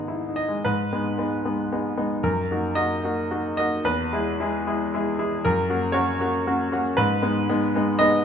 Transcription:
0.00 0.61 G#2 soft
0.00 0.67 D#3 soft
0.00 0.67 B3 soft
0.00 0.29 D#4 soft
0.00 0.37 G#4 medium
0.08 0.27 E4 soft
0.29 0.58 D#4 soft
0.36 0.64 D#5 medium
0.48 0.65 G#3 soft
0.65 0.91 G#2 medium
0.65 2.24 B4 medium
0.93 1.16 G#3 soft
0.93 1.16 B3 soft
0.93 1.16 D#4 soft
1.18 1.42 G#3 soft
1.18 1.42 B3 soft
1.18 1.42 D#4 soft
1.45 1.68 G#3 soft
1.45 1.69 B3 soft
1.45 1.69 D#4 soft
1.72 1.95 G#3 soft
1.72 1.95 B3 soft
1.72 1.95 D#4 soft
1.97 2.21 G#3 soft
1.97 2.21 B3 soft
1.97 2.21 D#4 soft
2.23 2.49 F#2 medium
2.23 2.76 A#4 medium
2.51 2.74 A#3 soft
2.51 2.74 D#4 soft
2.51 2.75 F#4 soft
2.75 3.00 A#3 soft
2.75 3.01 D#4 soft
2.75 3.00 F#4 soft
2.75 3.29 D#5 medium
3.04 3.27 A#3 soft
3.04 3.27 D#4 soft
3.04 3.28 F#4 soft
3.31 3.54 A#3 soft
3.31 3.55 D#4 soft
3.31 3.54 F#4 soft
3.57 3.81 A#3 soft
3.57 3.82 D#4 soft
3.57 3.82 F#4 soft
3.57 3.83 D#5 medium
3.85 4.09 E2 medium
3.85 5.41 B4 medium
4.13 4.35 G#3 soft
4.13 4.35 E4 soft
4.13 4.35 G#4 soft
4.40 4.62 G#3 soft
4.40 4.62 E4 soft
4.40 4.62 G#4 soft
4.67 4.88 G#3 soft
4.67 4.88 E4 soft
4.67 4.89 G#4 soft
4.94 5.15 G#3 soft
4.94 5.15 E4 soft
4.94 5.15 G#4 soft
5.18 5.40 G#3 soft
5.18 5.40 E4 soft
5.18 5.40 G#4 soft
5.45 5.68 F#2 medium
5.45 5.93 A#4 medium
5.69 5.91 A#3 soft
5.69 5.91 C#4 soft
5.69 5.91 F#4 soft
5.92 6.15 A#3 soft
5.92 6.16 C#4 soft
5.92 6.16 F#4 medium
5.92 6.44 C#5 medium
6.19 6.42 A#3 soft
6.19 6.42 C#4 soft
6.19 6.43 F#4 medium
6.47 6.69 A#3 soft
6.47 6.69 C#4 soft
6.47 6.69 F#4 medium
6.72 6.94 A#3 soft
6.72 6.94 C#4 medium
6.72 6.95 F#4 medium
6.97 7.22 G#2 medium
6.97 8.00 B4 medium
7.22 7.45 G#3 soft
7.22 7.45 B3 soft
7.22 7.46 D#4 medium
7.49 7.72 G#3 medium
7.49 7.72 B3 medium
7.49 7.72 D#4 medium
7.75 7.98 G#3 medium
7.75 7.99 B3 soft
7.75 7.99 D#4 medium
7.99 8.23 G#3 soft
7.99 8.24 B3 medium
7.99 8.24 D#4 medium
7.99 8.24 D#5 loud

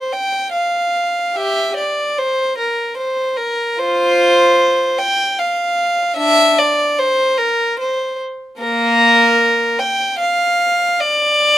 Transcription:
0.00 0.12 C5 medium
0.13 0.53 G5 medium
0.52 1.33 F5 medium
1.35 1.73 G4 medium
1.35 1.77 E5 medium
1.76 2.16 D5 medium
2.18 2.58 C5 medium
2.58 2.97 A#4 medium
2.97 3.37 C5 medium
3.36 3.77 A#4 medium
3.79 4.97 F4 medium
3.79 5.01 C5 medium
4.99 5.39 G5 medium
5.39 6.18 F5 medium
6.16 6.55 D4 medium
6.16 6.57 E5 loud
6.59 6.99 D5 medium
6.99 7.39 C5 medium
7.37 7.79 A#4 medium
7.79 8.19 C5 medium
8.59 9.76 A#3 medium
8.59 9.76 A#4 loud
9.79 10.19 G5 medium
10.19 10.97 F5 medium
11.00 11.57 D5 loud

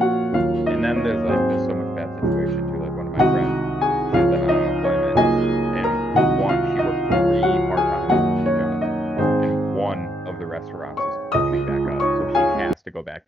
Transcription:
0.00 0.30 A#2 soft
0.00 0.31 F3 soft
0.00 0.31 A#3 soft
0.00 0.31 C#4 soft
0.00 0.35 F4 medium
0.00 0.32 F#4 medium
0.00 0.37 C#5 medium
0.00 0.34 F5 medium
0.00 0.34 F#5 medium
0.32 1.27 D#2 soft
0.32 1.27 F#3 soft
0.32 1.28 A#3 soft
0.32 0.96 C#4 soft
0.32 0.65 F4 soft
0.32 0.67 F5 medium
0.66 0.97 D#4 soft
0.66 0.99 D#5 medium
0.96 1.28 C#4 soft
0.96 1.30 C#5 medium
1.27 2.21 G#2 soft
1.27 2.22 F#3 soft
1.27 2.22 G#3 soft
1.27 2.84 C4 soft
1.27 2.84 G#4 soft
1.27 2.88 C5 medium
2.22 3.15 C#2 soft
2.22 3.15 F3 soft
2.22 3.16 G#3 soft
2.22 3.17 C#4 soft
3.17 4.11 C2 soft
3.17 4.11 D#3 soft
3.17 4.12 G#3 soft
3.17 4.13 D#4 soft
3.17 3.79 D#5 medium
3.17 3.83 F#5 medium
3.21 3.79 F#4 medium
3.81 4.13 G#4 medium
3.81 4.15 G#5 medium
4.13 5.13 C#2 soft
4.13 5.15 F3 soft
4.13 5.15 G#3 soft
4.13 4.84 C#4 soft
4.13 4.47 F4 medium
4.13 4.47 C#5 medium
4.13 4.48 F5 medium
4.49 4.82 D#4 medium
4.49 4.84 D#5 medium
4.84 5.17 C#4 medium
4.84 5.19 C#5 medium
5.15 6.12 C#2 medium
5.15 6.12 F#3 soft
5.15 6.12 A#3 soft
5.15 6.13 D#4 soft
5.15 5.80 G#4 medium
5.15 5.80 D#5 medium
5.15 5.83 G#5 medium
5.84 6.14 A#4 medium
5.84 6.16 A#5 medium
6.14 7.08 C2 soft
6.14 7.09 D#3 soft
6.14 7.09 G#3 soft
6.14 6.79 D#4 soft
6.14 6.47 F#4 medium
6.14 6.46 D#5 medium
6.14 6.48 F#5 medium
6.49 6.79 F4 medium
6.49 6.81 F5 medium
6.79 7.10 D#4 medium
6.79 7.12 D#5 medium
7.10 8.08 C#2 soft
7.10 8.08 F3 soft
7.10 8.08 G#3 soft
7.10 8.09 C#4 soft
7.10 7.43 F4 medium
7.10 7.43 C#5 medium
7.10 7.45 F5 medium
7.43 7.76 F#4 medium
7.43 7.77 F#5 medium
7.77 8.10 G#4 medium
7.77 8.12 G#5 medium
8.09 9.13 F#2 soft
8.09 9.13 D#3 soft
8.09 9.14 A#3 soft
8.09 8.81 D#4 soft
8.09 8.44 F#4 soft
8.09 8.43 D#5 medium
8.09 8.45 F#5 medium
8.46 8.79 C#4 soft
8.46 8.81 C#5 medium
8.81 9.15 D#4 soft
8.81 9.17 D#5 medium
9.17 11.30 G#2 soft
9.17 11.30 D#3 soft
9.17 11.31 G#3 soft
9.17 10.23 C4 soft
9.17 11.31 D#4 soft
9.17 10.23 G#4 soft
9.17 10.26 C5 medium
10.97 11.32 C#5 soft
10.97 11.33 C#6 medium
11.32 12.73 C#2 medium
11.32 11.97 D#5 medium
11.32 12.00 D#6 medium
11.52 11.78 F4 soft
11.68 11.95 G#3 soft
11.86 12.12 F4 soft
12.00 12.19 D#4 soft
12.00 12.33 C#5 medium
12.00 12.34 C#6 medium
12.20 12.46 F4 soft
12.35 12.63 C#4 soft
12.35 12.73 G#4 medium
12.35 12.73 F5 medium
12.35 12.73 G#5 medium
12.54 12.73 G#3 soft

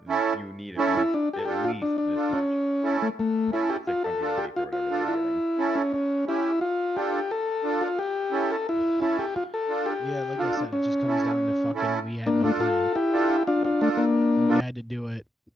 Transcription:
0.09 0.33 C#4 medium
0.09 0.33 E4 medium
0.09 0.34 A4 loud
0.78 1.02 C#4 loud
0.78 0.95 C#4 medium
0.78 1.02 E4 medium
0.78 1.02 A4 loud
0.97 1.14 E4 medium
1.14 1.29 D4 medium
1.33 1.39 G4 loud
1.39 1.45 A4 medium
1.45 1.70 D4 medium
1.45 1.71 F4 medium
1.45 1.65 G4 medium
1.45 1.71 A4 medium
1.64 1.72 F4 medium
1.82 1.97 D4 medium
1.98 2.33 D4 medium
2.15 2.39 D4 medium
2.15 2.39 F4 medium
2.15 2.40 A4 medium
2.33 2.97 C#4 medium
2.84 3.08 C#4 medium
2.84 3.08 E4 medium
2.84 3.08 A4 medium
3.02 3.09 A3 medium
3.19 3.51 A3 medium
3.52 3.76 C#4 medium
3.52 3.76 E4 medium
3.52 3.70 E4 medium
3.52 3.77 A4 medium
3.70 3.77 G4 medium
3.87 4.03 F4 loud
4.04 4.39 A4 loud
4.21 4.45 D4 medium
4.21 4.45 F4 medium
4.21 4.45 A4 medium
4.38 4.46 G4 medium
4.56 4.64 F4 loud
4.73 5.04 F4 medium
4.90 5.14 D4 medium
4.90 5.14 F4 medium
4.90 5.14 A4 medium
5.08 5.78 E4 medium
5.58 5.82 C#4 medium
5.58 5.82 E4 medium
5.58 5.83 A4 medium
5.75 5.92 C#4 medium
5.94 6.25 C#4 medium
6.27 6.51 C#4 medium
6.27 6.51 E4 medium
6.27 6.60 E4 medium
6.27 6.51 G4 medium
6.61 6.96 F4 loud
6.96 7.20 D4 medium
6.96 7.20 F4 medium
6.96 7.31 G4 medium
6.96 7.20 A4 medium
7.31 7.83 A4 medium
7.64 7.88 D4 medium
7.64 7.88 F4 medium
7.64 7.89 A4 medium
7.81 7.99 F4 medium
7.99 8.51 G4 loud
8.31 8.56 C#4 medium
8.31 8.56 E4 medium
8.31 8.56 A4 medium
8.52 8.67 A4 medium
8.69 9.00 E4 medium
9.00 9.25 C#4 medium
9.00 9.25 E4 medium
9.00 9.17 E4 medium
9.00 9.25 A4 medium
9.19 9.35 G4 medium
9.36 9.44 F4 medium
9.54 9.88 A4 medium
9.69 9.93 D4 medium
9.69 9.93 F4 medium
9.69 9.94 A4 medium
9.86 10.39 G4 medium
10.37 10.62 D4 medium
10.37 10.62 F4 medium
10.37 10.55 F4 medium
10.37 10.62 A4 medium
10.57 10.64 D4 medium
10.73 11.71 C#4 medium
11.07 11.31 C#4 medium
11.07 11.31 E4 medium
11.07 11.31 A4 medium
11.75 11.99 C#4 medium
11.75 11.99 E4 medium
11.75 11.99 A4 medium
12.26 12.43 A#3 medium
12.26 12.42 D4 medium
12.43 12.52 A3 medium
12.43 12.67 D4 medium
12.43 12.51 D4 medium
12.43 12.68 F4 medium
12.43 12.68 A4 medium
12.60 12.93 F4 medium
12.60 12.96 A4 loud
12.95 13.43 E4 medium
12.95 13.43 G4 loud
13.12 13.36 D4 medium
13.12 13.37 F4 medium
13.12 13.37 A4 medium
13.47 13.63 D4 medium
13.47 13.63 F4 loud
13.64 13.80 D4 medium
13.64 13.82 F4 medium
13.81 13.89 A3 medium
13.81 14.05 D4 medium
13.81 13.89 D4 medium
13.81 14.05 F4 medium
13.81 14.05 A4 medium
13.97 14.60 A#3 medium
13.97 14.60 D4 medium
14.49 14.60 D4 medium
14.49 14.60 F4 medium
14.49 14.60 A4 medium

